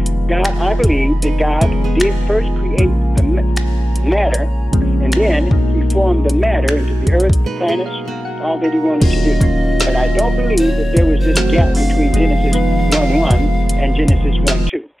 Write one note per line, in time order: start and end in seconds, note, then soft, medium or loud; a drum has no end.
0.00 0.80 F1 loud
0.00 0.73 D#3 medium
0.00 0.74 F3 medium
0.00 0.74 G#3 medium
0.00 0.75 B3 medium
0.00 0.75 F4 medium
0.00 5.47 F4 medium
0.00 2.75 D#5 medium
0.00 8.98 G#5 medium
0.00 2.75 B5 medium
0.06 closed hi-hat medium
0.44 finger snap medium
0.44 closed hi-hat medium
0.83 1.58 F1 medium
0.83 kick medium
0.83 closed hi-hat medium
1.22 1.60 D#4 medium
1.22 1.60 B4 medium
1.22 closed hi-hat medium
1.61 2.74 F1 medium
1.61 2.40 D#3 medium
1.61 2.41 F3 medium
1.61 2.41 G#3 medium
1.61 2.41 B3 medium
1.61 1.83 C#4 medium
1.61 2.42 G#4 medium
1.61 1.83 A#4 medium
1.61 kick medium
1.61 closed hi-hat medium
1.84 2.75 B3 medium
1.84 2.74 G#4 medium
2.00 finger snap loud
2.00 closed hi-hat medium
2.77 3.16 A#1 loud
2.77 2.85 C3 medium
2.77 3.85 F3 medium
2.77 3.86 G#3 medium
2.77 3.86 A#3 medium
2.77 3.87 F4 medium
2.77 5.48 C#5 medium
2.77 7.03 A#5 medium
2.77 kick loud
2.77 closed hi-hat medium
2.84 3.88 C#3 medium
3.17 4.69 A#1 medium
3.17 kick medium
3.17 closed hi-hat medium
3.56 finger snap medium
3.56 closed hi-hat medium
3.96 closed hi-hat medium
4.34 closed hi-hat medium
4.72 5.48 A#1 medium
4.72 5.50 C#3 medium
4.72 5.51 F3 medium
4.72 5.50 G#3 medium
4.72 5.51 A#3 medium
4.72 4.82 C4 medium
4.72 kick medium
4.72 closed hi-hat medium
4.82 5.55 C#4 medium
5.12 finger snap loud
5.12 closed hi-hat medium
5.50 7.03 B1 loud
5.50 6.76 B2 medium
5.50 6.77 F#3 medium
5.50 6.77 G#3 medium
5.50 6.78 A#3 medium
5.50 6.78 D#4 medium
5.50 8.98 F#4 medium
5.50 8.98 G#4 medium
5.50 kick loud
5.90 closed hi-hat medium
6.29 closed hi-hat medium
6.68 finger snap medium
6.68 closed hi-hat medium
7.06 7.29 B1 medium
7.06 8.99 A#5 medium
7.06 kick medium
7.06 closed hi-hat medium
7.20 closed hi-hat medium
7.29 7.45 B1 loud
7.29 kick medium
7.29 closed hi-hat medium
7.46 7.68 D#4 medium
7.46 7.67 B4 medium
7.68 8.06 B3 medium
7.68 8.05 G#4 medium
7.86 8.22 F5 medium
8.08 8.98 A#3 medium
8.08 8.98 F#4 medium
8.25 8.61 F#5 medium
8.48 8.63 F#4 medium
8.64 8.85 A#4 medium
8.64 9.00 A#5 medium
8.86 9.23 F#4 medium
9.01 9.39 D#1 loud
9.01 9.30 D#3 medium
9.01 11.33 D#3 medium
9.01 11.33 F#3 medium
9.01 9.30 F#3 medium
9.01 11.33 A#3 medium
9.01 9.30 A#3 medium
9.01 11.33 C#4 medium
9.01 9.31 C#4 medium
9.01 11.33 F4 medium
9.01 9.31 F4 medium
9.01 10.54 D#5 loud
9.01 kick loud
9.01 closed hi-hat medium
9.01 crash medium
9.40 10.93 D#1 medium
9.40 10.47 D#3 medium
9.40 10.48 F#3 medium
9.40 10.48 A#3 medium
9.40 10.49 C#4 medium
9.40 10.49 F4 medium
9.40 kick medium
9.40 closed hi-hat medium
9.80 snare medium
9.80 closed hi-hat medium
10.19 closed hi-hat medium
10.58 11.15 C#5 loud
10.58 closed hi-hat medium
10.97 11.56 F#1 loud
10.97 kick medium
10.97 closed hi-hat medium
11.20 11.77 C5 loud
11.35 11.67 E3 medium
11.35 12.12 E3 medium
11.35 12.12 F#3 medium
11.35 11.68 F#3 medium
11.35 12.13 A3 medium
11.35 11.68 A3 medium
11.35 12.12 C4 medium
11.35 11.69 C4 medium
11.35 12.12 F#4 medium
11.35 11.69 F#4 medium
11.35 snare loud
11.35 closed hi-hat medium
11.58 12.11 F#1 loud
11.58 kick medium
11.74 12.03 E3 medium
11.74 12.03 F#3 medium
11.74 12.03 A3 medium
11.74 12.04 C4 medium
11.74 12.04 D4 medium
11.74 14.70 F5 loud
11.74 open hi-hat medium
12.13 13.26 F1 loud
12.13 14.70 D#3 medium
12.13 12.41 F3 medium
12.13 14.70 F3 medium
12.13 14.70 G#3 medium
12.13 12.42 G#3 medium
12.13 14.70 B3 medium
12.13 12.42 B3 medium
12.13 12.43 D#4 medium
12.13 14.70 F4 medium
12.13 12.43 G#4 medium
12.13 closed hi-hat medium
12.52 13.59 F3 medium
12.52 13.59 G#3 medium
12.52 13.60 B3 medium
12.52 13.60 D#4 medium
12.52 13.61 B4 medium
12.52 closed hi-hat medium
12.92 snare loud
12.92 closed hi-hat medium
13.30 14.05 F1 loud
13.30 kick medium
13.30 closed hi-hat medium
13.69 closed hi-hat medium
14.08 14.70 F1 loud
14.08 kick loud
14.08 closed hi-hat medium
14.47 14.69 D#5 medium
14.47 snare loud
14.47 closed hi-hat medium